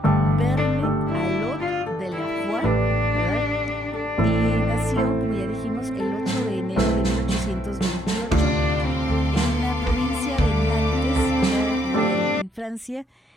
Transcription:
<<
  \new Staff \with { instrumentName = "String section" } { \time 4/4 \key d \dorian \tempo 4 = 58 << { r1 | r1 | <a' f'' d'''>1 | } \\ { r1 | r1 | c'''2 b''2 | } >> }
  \new Staff \with { instrumentName = "Nylon-string guitar" } { \time 4/4 \key d \dorian g16 d'16 a'16 g'16 d'16 g'16 d'16 a'16 g16 d'16 a'16 g'16 d'16 g'16 d'16 a'16 | a,16 c'16 a'16 e'16 c'16 e'16 c'16 a'16 a,16 c'16 a'16 e'16 c'16 e'16 c'16 a'16 | d16 c'16 f'16 a'16 f'8 a'16 c'16 d16 c'16 f'16 a'16 f'16 c'16 a'16 c'16 | }
  \new Staff \with { instrumentName = "Cello" } { \time 4/4 \key d \dorian r8 d'8 e'8 f'8 e'8 d'4~ d'16 d'16~ | d'8. c'2~ c'8. r8 | d'8 c'8 b4 a8 c'4 d'8 | }
  \new Staff \with { instrumentName = "Grand piano" } { \time 4/4 \key d \dorian <a d' g' a'>8. <a d' g' a'>4.~ <a d' g' a'>16 <a d' g' b'>4. | <a c' e' a'>8. <a c' e' c''>4.~ <a c' e' c''>16 <a c' e' b'>4. | <c a d' f'>2 r4. <a c' d' g'>8 | }
  \new Staff \with { instrumentName = "Grand piano" } { \clef bass \time 4/4 \key d \dorian <g, d>4. r2 r8 | <a, e>4. r2 r8 | a,4. r2 r8 | }
  \new Staff \with { instrumentName = "Fingered electric bass" } { \clef bass \time 4/4 \key d \dorian g,,2~ g,,8 a,,4. | a,,2~ a,,8 b,,4. | d,8. d,4~ d,16 d,4. r8 | }
  \new DrumStaff \with { instrumentName = "Drums" } \drummode { \time 4/4 r4 r4 r4 r4 | r4 r4 sn8 sn16 sn16 sn8 sn16 sn16 | <cymc bd tomfh>4 sn8 <bd tomfh>8 <bd tomfh>8. tomfh16 sn4 | }
>>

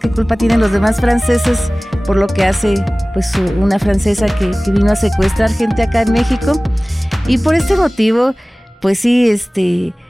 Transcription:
<<
  \new Staff \with { instrumentName = "Soft synth lead" } { \time 4/4 \key ees \major \tempo 4 = 127 r4 ees''8 f''8 g''8 ees''4 d''8~ | d''4 f''8 f''4. r4 | r4 ees''8 f''4~ f''16 g''16 bes''8. aes''16 | g''2. r4 |
f''8 r2. r8 | }
  \new Staff \with { instrumentName = "Synth pluck" } { \time 4/4 \key ees \major <g bes ees' bes'>8 r16 <g bes ees' f'>16 <g bes ees' f'>16 r16 <g bes ees' bes'>4~ <g bes ees' bes'>16 r8 <g bes ees' bes'>8 r16 | <f bes d' bes'>8 r16 <f bes d' bes'>16 <f bes d' bes'>16 r16 <f bes d' bes'>4~ <f bes d' bes'>16 r8 <f bes d' bes'>8 r16 | <g bes ees' bes'>8 r16 <g bes ees' bes'>16 <g bes ees' bes'>16 r16 <g bes ees' bes'>4~ <g bes ees' bes'>16 r8 <g bes ees' c''>8 r16 | <g bes ees' g'>8 r16 <g bes ees' g'>16 <g bes ees' bes'>16 r16 <g bes ees' bes'>4~ <g bes ees' bes'>16 r8 <g bes ees' bes'>8 r16 |
<aes c' f' c''>8 r2. r8 | }
  \new Staff \with { instrumentName = "Sub bass" } { \clef bass \time 4/4 \key ees \major ees,8. bes,,8. ees,16 bes,,8. ees,4. | bes,,8. f,8. bes,,16 f,8. bes,,4. | ees,8. bes,,8. ees,16 bes,,8. ees,4. | ees,8. bes,,8. ees,16 bes,,8. ees,8 g,8 f,8 |
f,,8 r2. r8 | }
  \new DrumStaff \with { instrumentName = "Drums" } \drummode { \time 4/4 bd16 hh8 hh16 <hc bd>16 <hc hh>8 hh16 bd16 hh8 hh16 <hc bd>16 hh8 hh16 | bd16 hh8 hh16 <hc bd>16 <hc hh>8 hh16 bd16 hh8 hh16 <hc bd>16 hh8 hh16 | bd16 hh16 hho16 hh16 <hc bd>16 <hc hh>16 hho16 hh16 bd16 hh16 hho16 hh16 <hc bd>16 hh16 hho16 hh16 | bd16 hh16 hho16 hh16 <hc bd>16 <hc hh>16 hho16 hh16 bd16 hh16 hho16 hh16 <hc bd>16 hh16 hho16 hh16 |
<cymc bd>4 r4 r4 r4 | }
>>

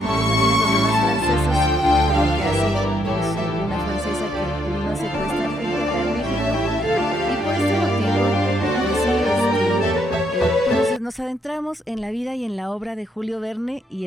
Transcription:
<<
  \new Staff \with { instrumentName = "Violin section" } { \time 2/4 \key d \minor \tempo 4 = 99 cis'''4. a''8 | a''8 g''8 g''8 f''8 | e''8 d''8 cis''8 e''8 | d''4. r8 |
r4 d''4 | e''4 f''4 | d''4 bes'8 c''8 | d''4 bes'4 |
\key a \mixolydian cis''2 | }
  \new Staff \with { instrumentName = "Violin section" } { \time 2/4 \key d \minor <e' a'>8 <e' a'>8 <e' a'>8 <e' a'>8 | <f' a'>8 <f' a'>8 <f' a'>8 <f' a'>8 | <g' bes'>8 <g' bes'>8 <g' a'>8 <g' a'>8 | <f' a'>8 <f' a'>8 <f' a'>8 <f' a'>8 |
<a' f''>16 <d'' a''>16 <a' f''>16 <d'' a''>16 <a' f''>16 <d'' a''>16 <a' f''>16 <d'' a''>16 | <cis'' g''>16 <e'' a''>16 <cis'' g''>16 <e'' a''>16 <a' f''>16 <d'' a''>16 <a' f''>16 <d'' a''>16 | <f'' g''>16 <d'' f''>16 <f'' g''>16 <d'' f''>16 <f'' g''>16 <d'' f''>16 <f'' g''>16 <d'' f''>16 | <c'' a''>16 <d'' fis''>16 <c'' a''>16 <d'' fis''>16 <bes' g''>16 <d'' bes''>16 <bes' g''>16 <d'' bes''>16 |
\key a \mixolydian <e'' a''>8 <e'' a''>8 <e'' a''>8 <e'' a''>8 | }
  \new Staff \with { instrumentName = "Cello section" } { \time 2/4 \key d \minor << { r2 | r2 | r2 | r4 g'8 f'16 d'16 |
e'16 c'16 d'16 bes16 c'8. bes16 | cis'8 e'8 a'16 f'16 g'8 | f'16 d'16 e'8 d'4 | fis'8 a'8 d''8 bes'8 |
\key a \mixolydian a'16 b'16 cis''8 b'8 a'8 | } \\ { a,4 a,4 | d4 d4 | g,4 a,4 | d4 d4 |
r2 | r2 | r2 | r2 |
r2 | } >> }
  \new Staff \with { instrumentName = "Viola section" } { \time 2/4 \key d \minor <g cis'>8 <g cis'>8 <g cis'>8 <g cis'>8 | <f d'>8 <f d'>8 <f d'>8 <f d'>8 | <e e'>8 <e e'>8 <e e'>8 <e e'>8 | <f d'>8 <f d'>8 <f d'>8 <f d'>8 |
<f f'>16 <a d'>16 <f f'>16 <a d'>16 <f f'>16 <a d'>16 <f f'>16 <a d'>16 | <g e'>16 <a cis'>16 <g e'>16 <a cis'>16 <f f'>16 <a d'>16 <f f'>16 <a d'>16 | <g f'>16 <bes g'>16 <g f'>16 <bes g'>16 <g f'>16 <bes g'>16 <g f'>16 <bes g'>16 | <a d'>16 <c' fis'>16 <a d'>16 <c' fis'>16 <g d'>16 <bes g'>16 <g d'>16 <bes g'>16 |
\key a \mixolydian <a g'>8 <a g'>8 <a g'>8 <a g'>8 | }
  \new Staff \with { instrumentName = "Double bass section" } { \clef bass \time 2/4 \key d \minor a,,4 a,,4 | d,4 d,4 | g,,4 a,,4 | d,4 d,4 |
d,2 | a,,4 d,4 | g,2 | d,4 g,4 |
\key a \mixolydian e,8 e,8 e,8 e,8 | }
>>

